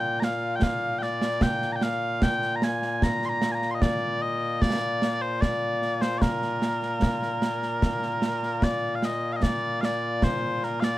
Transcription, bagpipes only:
0.00 10.97 A#2 medium
0.00 10.97 A#3 medium
0.00 10.97 F4 medium
0.00 0.20 G5 loud
0.20 0.24 A#5 medium
0.24 0.56 F5 medium
0.56 0.64 G5 medium
0.64 0.99 F5 loud
0.99 1.42 D5 medium
0.99 1.03 G5 medium
1.42 1.72 G5 loud
1.72 1.83 G5 medium
1.72 1.76 A#5 medium
1.83 2.23 F5 loud
2.23 2.56 G5 loud
2.56 2.64 A#5 medium
2.64 3.03 G#5 medium
3.03 3.26 A#5 loud
3.26 3.52 A#5 loud
3.26 3.29 C6 medium
3.52 3.55 G#5 medium
3.52 3.71 A#5 loud
3.71 3.82 D#5 medium
3.71 3.75 C6 medium
3.82 4.22 D5 loud
4.22 4.61 D#5 loud
4.61 5.22 D5 loud
5.22 5.41 C5 medium
5.41 6.02 D5 medium
6.02 6.18 C5 medium
6.18 8.64 A#4 medium
6.18 6.22 D5 medium
8.64 8.95 D5 medium
8.95 9.05 F5 medium
9.05 9.33 D#5 medium
9.33 9.43 D#5 medium
9.33 9.36 F5 medium
9.43 9.81 D5 medium
9.81 10.24 D5 medium
9.81 9.85 F5 medium
10.24 10.64 C5 medium
10.64 10.80 A#4 medium
10.80 10.97 D5 medium
10.80 10.84 F5 medium

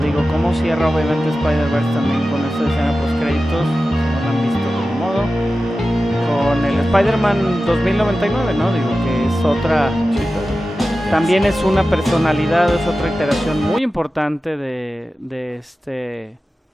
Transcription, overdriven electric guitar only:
0.00 0.15 G#3 medium
0.00 0.15 C4 medium
0.00 0.14 D#4 medium
0.00 0.14 G#4 medium
0.15 1.11 D#3 medium
0.15 1.11 A#3 medium
0.15 1.10 C#4 medium
0.15 1.10 G4 medium
0.15 1.09 A#4 medium
1.10 2.02 D#3 medium
1.10 2.04 A#3 medium
1.10 2.04 C#4 medium
1.10 2.02 G4 medium
1.10 2.05 A#4 medium
2.03 2.64 D#3 medium
2.03 2.65 A#3 medium
2.03 2.67 C#4 medium
2.03 2.65 G4 medium
2.03 2.68 A#4 medium
2.66 3.58 D#3 medium
2.66 3.61 A#3 medium
2.66 3.60 C#4 medium
2.66 3.58 G4 medium
2.66 3.59 A#4 medium
3.59 4.51 D#3 medium
3.59 4.52 A#3 medium
3.59 4.53 C#4 medium
3.59 4.52 G4 medium
3.59 4.54 A#4 medium
4.53 5.14 D#3 medium
4.53 5.15 A#3 medium
4.53 5.16 C#4 medium
4.53 5.15 G4 medium
4.53 5.17 A#4 medium
5.14 6.12 A#2 medium
5.14 6.11 F3 medium
5.14 6.11 A#3 medium
5.14 6.10 C#4 medium
5.14 6.10 F4 medium
5.14 6.10 A#4 loud
6.10 7.02 A#2 medium
6.10 7.02 F3 medium
6.10 7.04 A#3 medium
6.10 7.03 C#4 medium
6.10 7.02 F4 medium
6.10 7.05 A#4 medium
7.03 7.64 A#2 medium
7.03 7.65 F3 medium
7.03 7.66 A#3 medium
7.03 7.65 C#4 medium
7.03 7.65 F4 medium
7.03 7.67 A#4 medium
7.65 8.58 A#2 medium
7.65 8.58 F3 medium
7.65 8.61 A#3 medium
7.65 8.59 C#4 medium
7.65 8.59 F4 medium
7.65 8.59 A#4 medium
8.59 9.52 A#2 medium
8.59 9.53 F3 medium
8.59 9.54 A#3 medium
8.59 9.53 C#4 medium
8.59 9.53 F4 medium
8.59 9.56 A#4 medium
9.53 10.15 A#2 medium
9.53 10.15 F3 medium
9.53 10.17 A#3 medium
9.53 10.16 C#4 medium
9.53 10.16 F4 medium
9.53 10.18 A#4 medium
10.16 11.12 G#2 medium
10.16 11.09 D#3 medium
10.16 11.11 G#3 medium
10.16 11.11 C4 medium
10.16 11.11 D#4 medium
10.16 11.10 G#4 loud
11.10 12.04 G#2 medium
11.10 12.04 D#3 medium
11.10 12.06 G#3 medium
11.10 12.06 C4 medium
11.10 12.07 D#4 medium
11.10 12.07 G#4 medium
12.05 12.66 G#2 medium
12.05 12.66 D#3 medium
12.05 12.68 G#3 medium
12.05 12.68 C4 medium
12.05 12.69 D#4 medium
12.05 12.69 G#4 medium
12.67 13.60 G#2 medium
12.67 13.60 D#3 medium
12.67 13.62 G#3 medium
12.67 13.62 C4 medium
12.67 13.61 D#4 medium
12.67 13.61 G#4 medium
13.61 13.78 G#2 medium
13.61 13.78 D#3 medium
13.61 13.78 G#3 medium
13.61 13.78 C4 medium
13.61 13.78 D#4 medium
13.61 13.78 G#4 medium

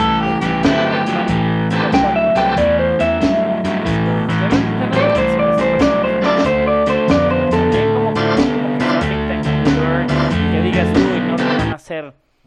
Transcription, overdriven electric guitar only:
0.00 0.36 A2 medium
0.00 0.37 E3 medium
0.42 0.61 A2 medium
0.42 0.61 E3 medium
0.65 1.02 A2 medium
0.65 1.03 F#3 medium
1.07 1.26 A2 medium
1.07 1.27 F#3 medium
1.29 1.67 A2 medium
1.29 1.67 E3 loud
1.71 1.90 A2 medium
1.71 1.90 E3 medium
1.93 2.31 A2 medium
1.93 2.31 F#3 medium
2.36 2.55 A2 medium
2.36 2.55 F#3 medium
2.57 2.95 A2 medium
2.57 2.96 E3 medium
2.99 3.19 A2 medium
2.99 3.19 E3 medium
3.21 3.59 A2 medium
3.21 3.59 F#3 medium
3.65 3.84 A2 medium
3.65 3.84 F#3 medium
3.85 4.24 A2 medium
3.85 4.24 E3 medium
4.29 4.48 A2 medium
4.29 4.48 E3 medium
4.50 4.88 A2 medium
4.50 4.89 F#3 medium
4.92 5.12 A2 medium
4.92 5.12 F#3 medium
5.14 5.53 A2 medium
5.14 5.53 E3 medium
5.58 5.77 A2 medium
5.58 5.77 E3 medium
5.79 6.18 A2 medium
5.79 6.18 F#3 medium
6.22 6.41 A2 medium
6.22 6.42 F#3 medium
6.44 6.82 D3 medium
6.44 6.82 A3 medium
6.87 7.06 D3 medium
6.87 7.06 A3 medium
7.10 7.47 D3 medium
7.10 7.47 B3 medium
7.52 7.71 D3 medium
7.52 7.71 B3 medium
7.73 8.11 D3 medium
7.73 8.12 A3 medium
8.16 8.35 D3 medium
8.16 8.35 A3 medium
8.38 8.76 D3 medium
8.38 8.76 B3 medium
8.80 8.99 D3 medium
8.80 9.00 B3 medium
9.01 9.40 D3 medium
9.01 9.40 A3 medium
9.45 9.64 D3 medium
9.45 9.64 A3 medium
9.65 10.04 D3 medium
9.65 10.04 B3 medium
10.10 10.29 D3 medium
10.10 10.29 B3 medium
10.31 10.69 D3 medium
10.31 10.69 A3 medium
10.72 10.92 D3 medium
10.72 10.92 A3 medium
10.94 11.33 D3 medium
10.94 11.33 B3 medium
11.38 11.57 D3 medium
11.38 11.57 B3 medium
11.58 11.73 A2 medium
11.58 11.73 E3 medium

